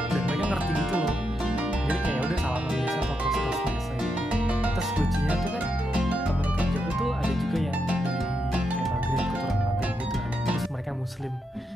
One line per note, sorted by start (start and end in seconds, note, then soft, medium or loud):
0.00 0.21 A#1 loud
0.00 0.40 A#2 medium
0.00 0.43 A#3 medium
0.00 0.40 D4 medium
0.00 0.10 F4 medium
0.10 0.27 F3 medium
0.10 0.28 A#3 medium
0.10 0.28 D4 medium
0.10 0.57 F4 medium
0.10 0.27 F4 loud
0.28 0.43 D4 soft
0.28 0.42 F4 medium
0.28 1.58 A#4 medium
0.28 0.58 D5 medium
0.43 0.86 F1 medium
0.43 1.05 F2 medium
0.43 0.75 A#3 medium
0.60 1.05 F4 medium
0.60 0.91 G5 loud
0.75 0.92 F3 medium
0.75 2.04 A#3 medium
0.75 0.93 A#3 medium
0.75 0.93 D4 loud
0.75 0.92 F4 loud
0.93 1.07 D4 medium
0.93 1.08 D4 medium
0.93 1.07 F4 medium
0.93 1.07 F5 loud
1.07 1.51 A#1 medium
1.07 1.69 A#2 loud
1.07 1.54 D4 medium
1.39 1.57 F3 medium
1.39 1.57 A#3 medium
1.39 1.57 D4 loud
1.39 1.87 F4 medium
1.39 1.56 F4 medium
1.57 1.73 D4 medium
1.57 1.71 F4 medium
1.57 2.87 A#4 medium
1.57 1.88 D5 medium
1.72 2.00 C2 medium
1.72 2.04 C3 medium
1.72 2.19 D4 medium
1.90 2.22 F4 medium
1.90 2.20 G5 loud
2.04 2.32 D2 loud
2.04 2.36 D3 medium
2.04 2.37 A#3 medium
2.22 2.37 F4 medium
2.22 2.36 F5 loud
2.37 2.80 D#2 loud
2.37 2.68 D#3 medium
2.37 3.02 A#3 medium
2.56 2.99 D#4 medium
2.69 3.00 D#3 medium
2.69 3.01 A#3 loud
2.69 3.01 D#4 medium
2.69 3.16 G4 medium
2.69 3.01 G4 loud
2.87 3.31 A#4 medium
2.87 3.17 G5 medium
3.01 3.45 A#1 medium
3.01 3.64 A#2 loud
3.01 3.33 A#3 medium
3.20 3.64 G4 medium
3.20 3.50 C6 loud
3.34 3.51 D#3 medium
3.34 3.65 A#3 medium
3.34 3.52 A#3 medium
3.34 3.52 D#4 medium
3.34 3.51 G4 loud
3.52 3.67 D#4 medium
3.52 3.66 G4 medium
3.52 3.61 A#5 loud
3.66 4.09 A#1 medium
3.66 4.29 A#2 medium
3.66 4.13 A#3 medium
3.99 4.16 F3 medium
3.99 4.17 A#3 medium
3.99 4.17 D4 loud
3.99 4.46 F4 medium
3.99 4.16 F4 medium
4.17 4.32 D4 soft
4.17 4.31 F4 medium
4.17 4.61 A#4 medium
4.31 4.74 F1 medium
4.31 4.63 A3 medium
4.31 4.62 A#3 medium
4.31 4.49 A#5 medium
4.49 4.93 F4 medium
4.49 4.63 D5 medium
4.64 4.95 G2 medium
4.64 4.96 A#3 medium
4.64 4.81 F5 medium
4.81 4.96 D4 medium
4.81 4.96 A#5 loud
4.96 5.39 F1 medium
4.96 5.59 F2 medium
4.96 5.14 A5 medium
5.14 5.28 G5 loud
5.29 5.46 F3 medium
5.29 5.46 A3 medium
5.29 5.37 C4 medium
5.29 5.47 C4 medium
5.29 5.32 F4 medium
5.29 5.46 F4 medium
5.29 5.46 F5 medium
5.47 5.62 C4 soft
5.47 5.61 F4 medium
5.47 5.61 D#5 loud
5.61 6.04 C2 medium
5.61 6.23 C3 medium
5.61 5.78 F5 loud
5.79 5.93 A4 medium
5.93 6.11 F3 medium
5.93 6.11 A3 loud
5.93 6.02 C4 medium
5.93 6.11 C4 loud
5.93 5.97 F4 medium
5.93 6.10 F4 loud
5.93 6.11 C5 medium
6.11 6.26 C4 soft
6.11 6.25 F4 medium
6.11 6.25 F5 medium
6.26 6.69 F1 loud
6.26 6.88 F2 medium
6.26 6.43 D#5 medium
6.44 6.57 D5 loud
6.58 6.75 F3 medium
6.58 6.76 A3 medium
6.58 6.67 C4 medium
6.58 6.76 C4 medium
6.58 6.62 F4 medium
6.58 6.75 F4 medium
6.58 6.76 C#5 medium
6.76 6.91 C4 soft
6.76 6.90 F4 medium
6.76 6.90 B4 medium
6.90 7.33 C2 medium
6.90 7.53 C3 medium
6.90 7.44 C5 medium
7.23 7.54 F3 medium
7.23 7.54 A3 medium
7.23 7.31 C4 medium
7.23 7.55 C4 loud
7.23 7.26 F4 medium
7.23 7.55 F4 loud
7.55 7.98 F1 medium
7.55 8.18 F2 medium
7.73 8.04 A5 loud
7.87 8.05 F3 medium
7.87 8.05 A3 medium
7.87 7.96 C4 medium
7.87 8.06 C4 loud
7.87 7.91 F4 medium
7.87 8.04 F4 medium
8.05 8.20 C4 soft
8.05 8.19 F4 medium
8.05 8.49 F5 medium
8.20 8.63 C2 medium
8.20 8.82 C3 medium
8.52 8.83 F3 medium
8.52 8.84 A3 medium
8.52 8.84 C4 medium
8.52 8.61 C4 medium
8.52 8.84 F4 loud
8.52 8.56 F4 medium
8.52 8.70 G#5 medium
8.71 9.01 A5 loud
8.85 9.28 F1 medium
8.85 9.47 F2 loud
9.03 9.33 A5 loud
9.16 9.34 F3 medium
9.16 9.35 A3 medium
9.16 9.35 C4 medium
9.16 9.26 C4 medium
9.16 9.34 F4 medium
9.16 9.21 F4 medium
9.35 9.50 C4 medium
9.35 9.49 F4 medium
9.35 9.79 F5 medium
9.50 9.77 G1 medium
9.50 9.81 G2 medium
9.82 10.10 A1 medium
9.82 10.13 A2 medium
9.82 9.91 C4 medium
9.82 9.86 F4 medium
9.82 10.00 G#5 medium
10.00 10.30 A#5 medium
10.14 10.57 A#1 medium
10.14 10.66 A#2 medium
10.32 10.62 A#5 loud
10.46 10.63 F3 medium
10.46 10.64 A#3 medium
10.46 10.55 A#3 medium
10.46 10.64 D4 medium
10.46 10.55 D4 medium
10.46 10.63 F4 medium
10.46 10.56 F4 medium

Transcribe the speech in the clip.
Dan mereka ngerti gitu loh. Hmm, hmm, hmm. jadi kayak ya udah salaman biasa atau tos tos biasa gitu. Terus lucunya tuh kan teman kerjaku tuh ada juga yang dari kayak maghrib keturunan maghrib gitu kan. Terus mereka muslim.